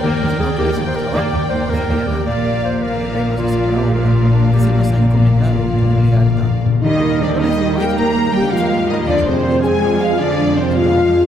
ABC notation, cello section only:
X:1
M:12/8
L:1/8
Q:3/8=107
K:Eb
V:1 name="Cello section" clef=bass
E,, E,, E,, E,, E,, z E,, E,, E,, E,, E,, E,, | B,,12- | B,,8- B,,3 z | E,2 D, E,2 G, B,2 G, F,2 E, |
D, C,2 A,2 F, D,2 C, F,3 |]